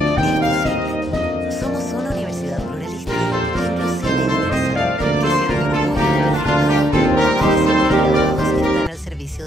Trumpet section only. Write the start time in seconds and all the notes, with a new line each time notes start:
Already playing: D5
0.16 G5
0.40 F5
0.66 D#5
0.91 D#5
1.13 D#5
1.62 D5
2.59 F4
2.83 A4
3.09 A#4
3.32 C5
3.56 D5
3.79 D5
4.04 C5
4.28 C5
4.50 D#5
4.75 F5
4.99 D5
5.23 C5
5.48 A#4
5.72 A4
5.96 G4
6.34 F4
6.45 F4
6.68 G4
6.92 A4
7.16 A#4
7.40 C5
7.65 C5
7.88 A#4
8.12 D5
8.38 C5
8.62 A#4